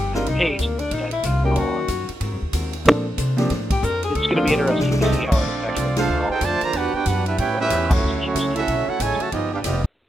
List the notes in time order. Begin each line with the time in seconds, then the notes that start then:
Already playing: G1 G2 F3 B3 D#4 G4
0.14 G3 C4 D4 D#4 F4 A#4, snare
0.26 C2 C3 D#3 A#3 D4 D#4, kick, ride
0.38 A#1
0.48 G1 G3
0.58 D2 C3 D#3 A#3 D4, kick, hi-hat pedal, ride
0.79 D4, ride
0.91 A#1 C3 D#3 A#3 D4 D#4, kick, ride
1.11 E4, ride
1.23 C2 C3 D#3 A#3 D4 F4, kick, hi-hat pedal, ride
1.43 F#3 A#3 C#4 D#4 G4 A#4
1.55 D#2 D#3 A#3 C#4 F#4, kick, ride
1.88 F#2 D#3 A#3 C#4 F#4, kick, hi-hat pedal, ride
2.09 muted upright bass stroke, ride
2.20 G#2 G#3 C4 F#4 A#4, kick, ride
2.32 F#2
2.42 D#2
2.52 D#2 G#3 C4 F#4 A#4, kick, hi-hat pedal, ride
2.73 ride
2.85 A#2 F3 A#3 C4 D4 A4 C5, kick, ride
3.17 C3 A#3 D4 A4 C5, kick, hi-hat pedal, ride
3.37 F3 A#3 C4 D4 G4, snare, ride
3.50 A2 A#3 D4 A4 C5, kick, snare, ride
3.70 G4, kick, ride
3.82 F2 A#3 D4 A4 A#4 C5, kick, hi-hat pedal
4.03 G#4, ride
4.14 D2 A#3 D4 A4 C5, kick, ride
4.34 F3 A#3 C4 D4 F4 A4
4.46 A#1 A#3 D4 G4 A4 C5, kick, hi-hat pedal, ride
4.67 F3 A3 D4 D#4 G4, ride
4.78 C2 F2 D#3 A3 D4, snare
4.91 snare
5.01 A3 C4 D#4 G4 A4 D#5, snare
5.11 D2 F2 D#3 A3 D4, snare, hi-hat pedal
5.25 C#5
5.32 F3 A3 C4 D4 F4 A4 D5, kick, crash
5.44 A#1 A#3 D4 A4 C5, kick
5.64 F3 A3 C4 D4 F4 A4 D5
5.75 C2 A#3 D4 A4 C5, kick, hi-hat pedal, ride
5.96 A3 D4 F4 A4 C5 F5, snare, ride
6.08 D2 A#3 D4 A4 C5
6.29 D#4 G4 A4 C5 G5, muted upright bass stroke
6.41 F2 D3 F3 A3 A#3 D4 F4 A4 C5 D5 A5, kick, hi-hat pedal, ride
6.61 D3 F3 A#3 F4 C5 D5 A#5, muted upright bass stroke, ride
6.73 E2 E3 G3 B3 D4 F#4 G4 B4 F#5, kick, ride
6.93 B3 D4 F#4 G4 B4 G5, muted upright bass stroke
7.05 F#2 E3 G3 B3 D4 F#4 G4 B4 F#5, kick, hi-hat pedal, ride
7.26 G3 B3 D4 E4 G4 B4 E5, ride
7.37 A2 G3 B3 C#4 E4 G4 B4 C#5 G5, kick, ride
7.59 G3 C#4 E4 G4 B4 E5
7.69 E2 A2 G3 B3 C#4, kick, hi-hat pedal, ride
7.90 F#3 A3 C#4 E4 F#4 C#5, kick, crash
8.02 D2 D3 F#3 C#4 E4
8.23 F#3 A3 C#4 E4 F#4 C#5
8.34 C#2 D3 F#3 C#4 E4, kick, hi-hat pedal, ride
8.55 A3 C#4 E4 F#4 A4 E5, ride
8.66 B1 D3 F#3 C#4 E4, kick, ride
8.87 A3 C#4 E4 F#4 A4 C#5 F#5, muted upright bass stroke
8.99 A1 D3 F#3 G#3 C#4 E4 A4 C#5 G#5, kick, hi-hat pedal, ride
9.19 C#3 F#3 A3 F#4 C#5 E5 A5, muted upright bass stroke, ride
9.31 G1 G2 F3 B3 D#4 F4 G4 D#5, kick, ride
9.53 B3 D4 F4 G4 B4 F5
9.64 F1 G2 F3 B3 D#4 F4 G4 D#5, kick, snare, hi-hat pedal, ride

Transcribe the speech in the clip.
Matt Page, and those guys being gone, uh, it's going to be interesting to see how it affects them overall as a business, and, and whether or not it's a huge deal. It's going to be uh,